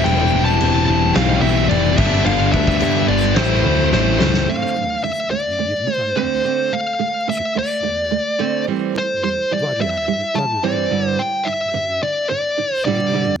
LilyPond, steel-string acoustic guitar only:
\new Staff \with { instrumentName = "Steel-string acoustic guitar" } { \clef bass \time 4/4 \key d \dorian \tempo 4 = 108 r1 | r1 | <d a c'>8 <d a>8 <d a>8 <d a>8 <d a>8 <d a>8 <d a c'>8 <d a c'>8 | <d a>8 <d a>8 <d a>8 <d a>8 <d a>8 <d a>8 <d a c'>8 <e g c'>8 |
<e g>8 <e g>8 <e g>8 <e g>8 <e g>8 <e g>8 <e g c'>8 <g, d g>8 | <g, d>8 <g, d>8 <g, d>8 <g, d>8 <g, d>8 <g, d>8 <g, d g>8 <g, d g>8 | }